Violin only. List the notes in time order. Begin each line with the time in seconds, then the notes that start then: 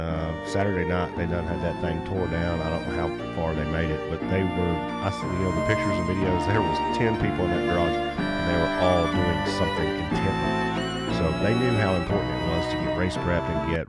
0.09 D5
0.79 A#5
1.15 A5
2.16 G5
3.20 D5
4.21 F5
4.89 D6
5.21 C6
6.21 A#5
7.14 G5
7.21 F5
8.19 G5
8.82 D6
9.12 B5
10.12 A5
10.77 F#6
11.10 E6
12.09 B5
13.15 A5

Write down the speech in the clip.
uh, Saturday night, they done had that thing tore down. I don't know how far they made it, but they were. I you know the pictures and videos. There was ten people in that garage, and they were all doing something intently. So they knew how important it was to get race prepped and get